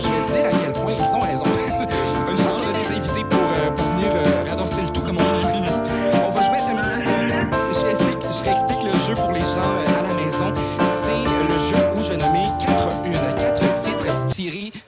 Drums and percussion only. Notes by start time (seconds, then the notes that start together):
0.05 kick, crash, tambourine
0.17 snare
0.27 kick, closed hi-hat, tambourine
0.50 snare, closed hi-hat, tambourine
0.74 closed hi-hat, tambourine
0.87 snare
0.97 kick, closed hi-hat, tambourine
1.20 kick, closed hi-hat, tambourine
1.44 snare, closed hi-hat, tambourine
1.67 kick, closed hi-hat, tambourine
1.91 kick, closed hi-hat, tambourine
2.03 snare
2.14 kick, closed hi-hat, tambourine
2.37 snare, closed hi-hat, tambourine
2.60 closed hi-hat, tambourine
2.83 closed hi-hat, tambourine
3.07 kick, closed hi-hat, tambourine
3.31 snare, closed hi-hat, tambourine
3.54 kick, snare, closed hi-hat, tambourine
3.78 kick, closed hi-hat, tambourine
3.90 snare
4.01 kick, closed hi-hat, tambourine
4.24 snare, closed hi-hat, tambourine
4.48 closed hi-hat, tambourine
4.60 snare
4.71 kick, closed hi-hat, tambourine
4.94 kick, closed hi-hat, tambourine
5.18 snare, closed hi-hat, tambourine
5.41 kick, snare, closed hi-hat, tambourine
5.65 kick, closed hi-hat, tambourine
5.88 kick, closed hi-hat, tambourine
6.12 snare, closed hi-hat, tambourine
6.35 closed hi-hat, tambourine
6.59 closed hi-hat, tambourine
6.82 kick, closed hi-hat, tambourine
7.06 snare, tambourine
7.17 high tom
7.29 mid tom, tambourine
7.41 floor tom
7.52 kick, closed hi-hat, tambourine
7.65 snare
7.75 kick, closed hi-hat, tambourine
7.99 snare, closed hi-hat, tambourine
8.22 closed hi-hat, tambourine
8.35 snare
8.45 kick, closed hi-hat, tambourine
8.68 kick, closed hi-hat, tambourine
8.92 snare, closed hi-hat, tambourine
9.15 kick, closed hi-hat, tambourine
9.39 kick, closed hi-hat, tambourine
9.52 snare
9.62 kick, closed hi-hat, tambourine
9.85 snare, closed hi-hat, tambourine
10.09 closed hi-hat, tambourine
10.22 snare
10.32 closed hi-hat, tambourine
10.55 kick, closed hi-hat, tambourine
10.79 snare, closed hi-hat, tambourine
11.02 kick, snare, open hi-hat, tambourine
11.26 kick, closed hi-hat, tambourine
11.39 snare
11.49 kick, closed hi-hat, tambourine
11.73 snare, closed hi-hat, tambourine
11.95 closed hi-hat, tambourine
12.09 snare
12.19 kick, closed hi-hat, tambourine
12.42 kick, closed hi-hat, tambourine
12.67 snare, closed hi-hat, tambourine
12.90 kick, snare, closed hi-hat, tambourine
13.14 kick, closed hi-hat, tambourine
13.26 snare
13.37 kick, closed hi-hat, tambourine
13.60 snare, closed hi-hat, tambourine
13.83 closed hi-hat, tambourine
13.97 snare
14.06 closed hi-hat, tambourine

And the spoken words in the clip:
je vais te dire à quel point ils ont raison. Une chance qu'on a des invités pour, euh, pour venir euh, radorcer le tout, comme on dit par ici. On va jouer à terminer une. Je réexplique, je réexplique le jeu pour les gens euh, à la maison. C'est le jeu où je vais nommer quatre une, quatre titres tirés